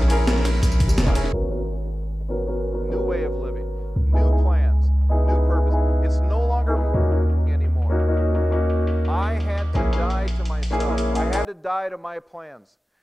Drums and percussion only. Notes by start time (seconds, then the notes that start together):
0.01 snare
0.10 closed hi-hat, ride
0.27 snare, closed hi-hat, tambourine
0.36 snare
0.45 snare, closed hi-hat, ride
0.63 closed hi-hat, tambourine
0.72 tambourine
0.80 kick, closed hi-hat, ride
0.89 tambourine
0.98 snare, closed hi-hat, tambourine
1.07 kick, snare, tambourine
1.15 closed hi-hat, ride
1.24 snare
1.33 closed hi-hat
1.50 closed hi-hat
1.68 closed hi-hat
1.85 closed hi-hat
2.03 closed hi-hat
2.21 closed hi-hat
2.38 closed hi-hat
2.56 closed hi-hat
2.73 closed hi-hat
2.91 closed hi-hat
3.08 closed hi-hat
3.26 closed hi-hat
3.44 closed hi-hat
3.61 closed hi-hat
3.79 closed hi-hat
3.96 closed hi-hat
4.14 closed hi-hat
4.31 closed hi-hat
4.49 closed hi-hat
4.66 closed hi-hat
4.84 closed hi-hat
5.01 closed hi-hat
5.19 closed hi-hat
5.36 closed hi-hat
5.54 closed hi-hat
5.71 closed hi-hat
5.89 closed hi-hat
6.07 closed hi-hat
6.24 closed hi-hat
6.42 closed hi-hat
6.59 closed hi-hat
6.77 closed hi-hat
6.94 closed hi-hat
7.12 closed hi-hat
7.29 closed hi-hat
7.47 closed hi-hat
7.64 closed hi-hat
7.82 closed hi-hat
7.99 closed hi-hat
8.17 closed hi-hat
8.35 closed hi-hat
8.52 closed hi-hat
8.70 closed hi-hat
8.87 closed hi-hat
9.05 closed hi-hat
9.22 closed hi-hat
9.40 closed hi-hat
9.58 closed hi-hat
9.75 closed hi-hat
9.93 closed hi-hat
10.10 closed hi-hat
10.28 closed hi-hat
10.45 closed hi-hat
10.63 closed hi-hat
10.80 closed hi-hat
10.98 closed hi-hat
11.15 closed hi-hat
11.33 closed hi-hat